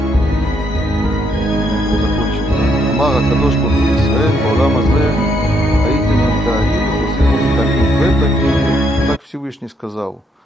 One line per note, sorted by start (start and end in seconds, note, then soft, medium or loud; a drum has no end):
0.00 0.17 C#2 medium
0.00 0.11 G#3 medium
0.00 0.12 G#3 medium
0.00 0.16 G#3 medium
0.00 0.16 C#4 medium
0.00 0.41 C#4 soft
0.00 0.15 E4 medium
0.00 0.16 E4 medium
0.00 0.11 G#4 medium
0.00 0.15 G#4 medium
0.00 0.16 C#5 medium
0.00 0.40 C#5 medium
0.00 0.16 E5 medium
0.00 0.15 C#6 medium
0.15 0.67 G#1 medium
0.15 2.52 G#1 medium
0.15 0.67 G#1 medium
0.15 0.68 G#2 medium
0.15 4.82 G#3 medium
0.15 0.43 B3 medium
0.15 0.43 D#4 medium
0.15 2.47 D#4 medium
0.15 2.51 D#4 medium
0.15 4.82 G#4 medium
0.15 0.43 B4 medium
0.15 2.51 D#5 medium
0.15 0.43 G#5 medium
0.15 1.31 B6 loud
0.15 taiko loud
0.44 0.74 G#3 medium
0.44 0.73 B3 medium
0.44 0.74 G#4 medium
0.44 0.74 B5 medium
0.73 1.26 G#1 medium
0.73 1.26 G#2 medium
0.73 1.03 B3 medium
0.73 1.04 D#4 medium
0.73 1.03 B4 medium
0.73 1.03 G#5 medium
0.73 taiko low medium
1.03 1.33 G#3 medium
1.03 1.32 B3 medium
1.03 1.33 G#4 medium
1.03 2.77 A#4 medium
1.03 1.33 B5 medium
1.03 taiko medium
1.32 1.85 G#1 medium
1.32 1.85 G#2 medium
1.32 1.61 B3 medium
1.32 1.61 D#4 medium
1.32 1.61 B4 medium
1.32 1.61 G#5 medium
1.32 2.48 G#6 loud
1.32 taiko low medium
1.63 1.92 G#3 medium
1.63 1.91 B3 medium
1.63 1.92 G#4 medium
1.63 1.92 B5 medium
1.91 2.44 G#1 medium
1.91 2.44 G#2 medium
1.91 3.64 G#3 soft
1.91 2.21 B3 medium
1.91 2.22 D#4 medium
1.91 3.64 G#4 medium
1.91 2.21 B4 medium
1.91 2.21 G#5 medium
1.91 taiko medium
2.21 2.51 G#3 medium
2.21 2.51 B3 medium
2.21 2.51 G#4 medium
2.21 2.51 B5 medium
2.49 4.88 C#2 medium
2.49 2.95 C#2 medium
2.49 3.03 C#2 medium
2.49 3.03 C#3 medium
2.49 2.78 E3 medium
2.49 4.86 E4 medium
2.49 2.78 E4 medium
2.49 4.82 E4 medium
2.49 2.77 C#5 medium
2.49 4.86 C#5 medium
2.49 4.24 C#5 medium
2.49 2.77 G#5 medium
2.49 3.65 E6 loud
2.49 taiko loud
2.79 3.10 G#3 medium
2.79 3.10 C#4 medium
2.79 3.09 G#4 medium
2.79 3.09 E5 medium
3.08 3.62 C#2 medium
3.08 3.62 C#3 medium
3.08 3.39 E3 medium
3.08 3.39 E4 medium
3.08 3.38 C#5 medium
3.08 3.38 G#5 medium
3.08 taiko low medium
3.38 3.69 G#3 medium
3.38 3.69 C#4 medium
3.38 3.68 G#4 medium
3.38 3.68 E5 medium
3.38 taiko medium
3.68 4.20 C#2 loud
3.68 4.21 C#2 medium
3.68 4.20 C#3 medium
3.68 3.96 E3 medium
3.68 3.96 E4 medium
3.68 3.96 C#5 medium
3.68 3.96 G#5 medium
3.68 4.26 D#6 loud
3.68 taiko low medium
3.97 4.27 G#3 medium
3.97 4.27 C#4 medium
3.97 4.27 G#4 medium
3.97 4.27 E5 medium
3.97 taiko low-mid medium
4.27 4.79 C#2 medium
4.27 4.80 C#2 medium
4.27 4.80 C#3 medium
4.27 4.57 E3 medium
4.27 4.57 E4 medium
4.27 6.00 A#4 medium
4.27 4.56 C#5 medium
4.27 4.56 G#5 medium
4.27 4.87 C#6 loud
4.27 taiko low-mid medium
4.56 4.86 G#3 medium
4.56 4.86 C#4 medium
4.56 4.86 G#4 medium
4.56 4.86 E5 medium
4.56 taiko low medium
4.85 5.38 G#1 loud
4.85 7.23 G#1 medium
4.85 5.38 G#1 medium
4.85 5.38 G#2 loud
4.85 9.17 G#3 medium
4.85 5.14 B3 medium
4.85 7.03 D#4 medium
4.85 7.21 D#4 medium
4.85 5.14 D#4 medium
4.85 9.17 G#4 medium
4.85 5.13 B4 medium
4.85 7.21 D#5 medium
4.85 5.13 G#5 medium
4.85 6.02 C#7 loud
4.85 taiko loud
5.15 5.45 G#3 medium
5.15 5.44 B3 medium
5.15 5.45 G#4 medium
5.15 5.45 B5 medium
5.44 5.97 G#1 medium
5.44 5.97 G#1 loud
5.44 5.97 G#2 medium
5.44 5.74 B3 medium
5.44 5.74 D#4 medium
5.44 5.74 B4 medium
5.44 5.74 G#5 medium
5.44 taiko low medium
5.73 6.04 G#3 medium
5.73 6.03 B3 medium
5.73 6.03 G#4 medium
5.73 6.03 B5 medium
5.73 taiko medium
6.03 6.56 G#1 loud
6.03 6.56 G#2 loud
6.03 6.32 B3 medium
6.03 6.31 D#4 medium
6.03 6.31 B4 medium
6.03 6.31 G#5 medium
6.03 7.21 B6 loud
6.03 taiko low medium
6.32 6.63 G#3 medium
6.32 6.61 B3 medium
6.32 6.62 G#4 medium
6.32 6.62 B5 medium
6.61 7.15 G#1 loud
6.61 7.15 G#2 loud
6.61 6.91 B3 medium
6.61 6.92 D#4 medium
6.61 6.91 B4 medium
6.61 6.91 G#5 medium
6.61 taiko medium
6.90 7.22 G#3 medium
6.90 7.21 B3 medium
6.90 7.21 G#4 medium
6.90 7.20 B5 medium
7.20 7.73 C#2 medium
7.20 7.73 C#2 loud
7.20 9.17 C#2 medium
7.20 7.73 C#3 medium
7.20 7.49 E3 medium
7.20 9.17 E4 medium
7.20 7.49 E4 medium
7.20 7.48 C#5 medium
7.20 9.17 C#5 medium
7.20 7.48 G#5 medium
7.20 8.36 A#6 loud
7.20 taiko loud
7.51 7.80 G#3 medium
7.51 7.80 C#4 medium
7.51 7.80 G#4 medium
7.51 7.80 E5 medium
7.79 8.32 C#2 medium
7.79 8.32 C#2 loud
7.79 8.32 C#3 medium
7.79 8.10 E3 medium
7.79 9.17 C#4 medium
7.79 8.10 E4 medium
7.79 9.17 C#5 medium
7.79 8.10 C#5 medium
7.79 8.10 G#5 medium
7.79 taiko low medium
8.09 8.39 G#3 medium
8.09 8.39 C#4 medium
8.09 8.39 G#4 medium
8.09 8.39 E5 medium
8.09 taiko medium
8.39 8.91 C#2 medium
8.39 8.91 C#3 loud
8.39 8.67 E3 medium
8.39 8.67 E4 medium
8.39 8.66 C#5 medium
8.39 8.67 G#5 medium
8.39 9.17 G#6 loud
8.39 taiko low medium
8.68 8.98 G#3 medium
8.68 8.98 C#4 medium
8.68 8.98 G#4 medium
8.68 8.98 E5 medium
8.98 9.17 C#2 medium
8.98 9.17 C#3 medium
8.98 9.17 E3 medium
8.98 9.17 E4 medium
8.98 9.17 C#5 medium
8.98 9.17 G#5 medium
8.98 taiko medium